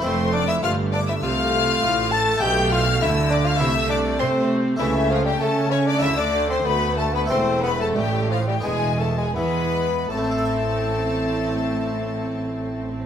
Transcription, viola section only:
\new Staff \with { instrumentName = "Viola section" } { \time 4/4 \key a \minor \tempo 4 = 96 a4 a4 a2 | a2 a4 a4 | a4 a4 a2 | a2 gis4 gis8 r8 |
c'1 | }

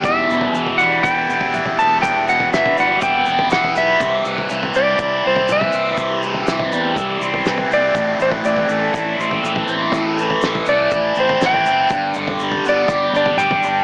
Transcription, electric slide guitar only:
\new Staff \with { instrumentName = "Electric slide guitar" } { \time 4/4 \key e \minor \tempo 4 = 122 e''4. fis''8 g''4. a''8 | g''8 fis''8 e''8 fis''8 g''4 fis''8 e''8~ | e''8 r4 d''4 c''8 e''4~ | e''8 r2. d''8~ |
d''8 c''8 d''4. r4. | r4. d''4 c''8 g''4~ | g''8 r4 d''4 d''8 g''4 | }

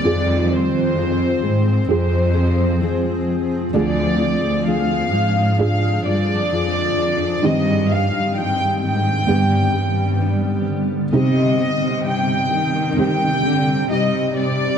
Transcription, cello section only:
\new Staff \with { instrumentName = "Cello section" } { \clef bass \time 4/4 \key c \minor \tempo 4 = 65 f,8. f,8. aes,8 f,4. r8 | d,8. d,8. aes,4 g,8 f,8 f,8 | g,8. g,8. aes,8 g,8 g,4 r8 | c8. c8. ees4 d8 c8 c8 | }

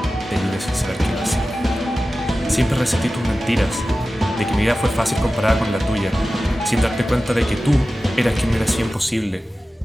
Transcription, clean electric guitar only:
\new Staff \with { instrumentName = "Clean electric guitar" } { \time 4/4 \key e \major \tempo 4 = 188 fis''2 r4 \tuplet 3/2 { g''8 d''8 g''8 } | \tuplet 3/2 { g''8 d''8 g''8 g''8 d''8 g''8 g''8 d''8 g''8 } e''4~ | e''2 r4. b''8 | a''8 b''8 a''8 g''8 a''8 g''8 d''8 g''8 |
e''8 d''8 e''8 e''2~ e''8 | r8 gis''8 fis''8 e''8 cis''8 b'8 gis'8 fis'8~ | fis'8 r2. r8 | }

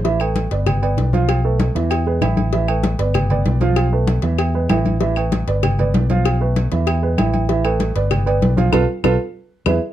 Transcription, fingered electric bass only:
\new Staff \with { instrumentName = "Fingered electric bass" } { \clef bass \time 4/4 \key g \mixolydian \tempo 4 = 193 a,,4. g,,4. b,,4~ | b,,4. e,4. a,,4~ | a,,4. g,,4. b,,4~ | b,,4. e,4. a,,4~ |
a,,4. g,,4. b,,4~ | b,,4. e,4. a,,4~ | a,,4. g,,4. b,,4 | b,,8 r8 b,,8 r4. e,8 r8 | }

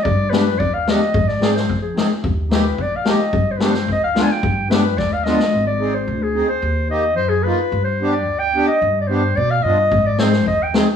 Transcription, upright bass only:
\new Staff \with { instrumentName = "Upright bass" } { \clef bass \time 2/4 \tempo 4 = 109 g,4 ees,4 | aes,4 f,4 | ees,4 bes,,4 | g,4 d,4 |
g,4 ees,4 | aes,,4 d,4 | ees,4 fis,4 | g,4 d,4 |
g,4 b,8 g,8 | aes,4 ees,4 | }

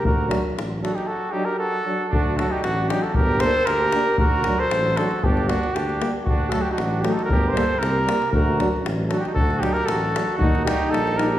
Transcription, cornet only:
\new Staff \with { instrumentName = "Cornet" } { \time 2/4 \tempo 4 = 116 bes'8. r8. a'16 g'16 | a'8 g'16 bes'16 a'4 | fis'8 a'16 g'16 fis'8 g'16 a'16 | bes'8 c''8 bes'4 |
bes'8. c''8. a'8 | g'8 fis'8 g'8. r16 | fis'8 a'16 g'16 fis'8 g'16 a'16 | bes'8 c''8 bes'4 |
bes'8. r8. a'16 g'16 | a'8 g'16 bes'16 a'4 | fis'8 g'8 a'8 bes'8 | }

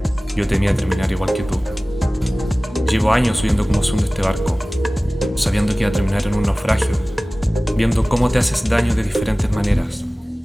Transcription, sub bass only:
\new Staff \with { instrumentName = "Sub bass" } { \clef bass \time 4/4 \key f \minor \tempo 4 = 122 f,,8. f,,16 r8 c,8. f,,16 r16 f,,8 f,,8. | f,,8. f,,16 r8 c,8. f,,16 r16 f,,8 f,,8. | f,,8. f,,16 r8 c,8. f,,16 r16 f,,8 f,,8. | f,,8. f,,16 r8 c,8. f,,16 r16 f,,8 f,,8. |
f,,8. f,,16 r8 c,8. f,,16 r16 f,,8 f,,8. | }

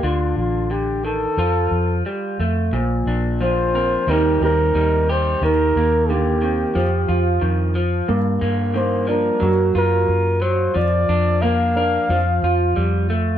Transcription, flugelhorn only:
\new Staff \with { instrumentName = "Flugelhorn" } { \time 4/4 \key bes \major \tempo 4 = 90 f'8 f'8 g'8 a'4. r4 | r4 c''4 bes'8 bes'4 c''8 | bes'4 g'2 r4 | r4 c''8 bes'4 bes'4 c''8 |
d''4 f''2 r4 | }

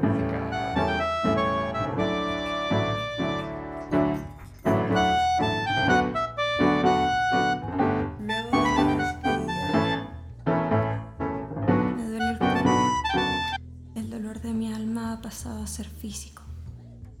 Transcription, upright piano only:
\new Staff \with { instrumentName = "Upright piano" } { \clef bass \time 4/4 \key d \major \tempo 4 = 124 << { <a,, a, cis g a e'>4. <e,, e, cis g a e'>8 r8 <a,, a, cis g a e'>4. | <d, d fis a e'>4. <a,, a, d fis a e'>8 r8 <d, d fis a e'>4. | <d, d fis a e'>8 r4 <a,, a, d fis a e'>8 <d, d fis a e'>8 r8 <a,, a, d fis a e'>8 r8 | <d, d fis b fis'>8 r4 <d, d fis b fis'>8 <d, d fis b fis'>8 r8 <d, d fis b fis'>8 r8 |
<g,, g, d a b g'>8 r4 <d, d a b g'>8 <g,, g, d a b g'>8 r8 <d, d a b g'>8 r8 | <a,, a, e a cis' a'>8 r4 <e,, e, e a cis' a'>8 <a,, a, e a cis' a'>8 r8 <e,, e, e a cis' a'>8 r8 | <b,, b, d fis b fis'>8 r4 <fis,, fis, d fis b fis'>8 <b,, b, d fis b fis'>8 r8 <fis,, fis, d fis b fis'>8 r8 | } \\ { r2. r8 r32 b,,32 c,32 cis,32 | r1 | r2. r8 r32 b,,32 c,32 cis,32 | r2. r8 r32 e,32 f,32 fis,32 |
r2. r8 r32 fis,,32 g,,32 gis,,32 | r2. r8 r32 gis,,32 a,,32 bes,,32 | r1 | } >> }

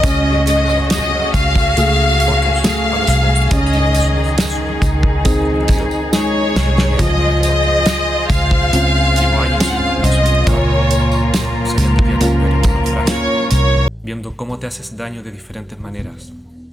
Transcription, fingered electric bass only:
\new Staff \with { instrumentName = "Fingered electric bass" } { \clef bass \time 4/4 \key des \major \tempo 4 = 69 des,4. des,8 des,4. c,8 | des,4. des,2 c,8 | des,4. des,8 des,4. c,8 | des,4. des,8 des,4~ des,16 r16 c,8 | }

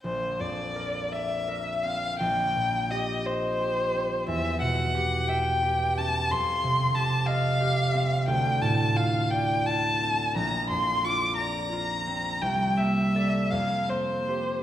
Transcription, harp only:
\new Staff \with { instrumentName = "Harp" } { \time 6/8 \key bes \lydian \tempo 4. = 58 bes,,8 f,8 bes'8 d''8 bes'8 c'8 | bes,,8 bes,8 g'8 ees''8 g'8 c'8 | e,8 b,8 g'8 e''8 g'8 cis'8 | f,8 c8 g'8 ees''8 g'8 c'8 |
d,8 a,8 f'8 d''8 f'8 c'8 | bes,,8 f,8 f'8 d''8 f'8 c'8 | c,8 bes8 <a' d''>8 f,8 bes8 <g' c''>8 | }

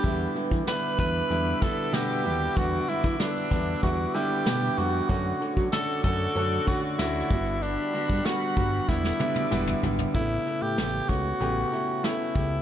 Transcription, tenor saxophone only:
\new Staff \with { instrumentName = "Tenor saxophone" } { \time 4/4 \key e \dorian \tempo 4 = 95 g'8 r8 b'8 b'4 a'8 g'4 | fis'8 e'8 d'4 fis'8 g'4 fis'8~ | fis'8 r8 a'8 a'4 fis'8 e'4 | d'4 fis'4 e'4. r8 |
e'8. g'8. fis'4. e'4 | }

